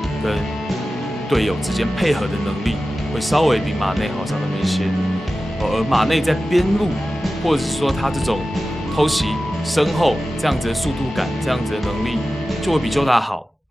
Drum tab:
HH |oooooooo|oooooooo|oooooooo|oooooooo|
SD |--o---o-|--o---o-|--o---o-|--o---o-|
BD |oo--o---|oo--o---|oo--o---|oo--o---|

HH |oooooooo|
SD |--o---o-|
BD |oo--o---|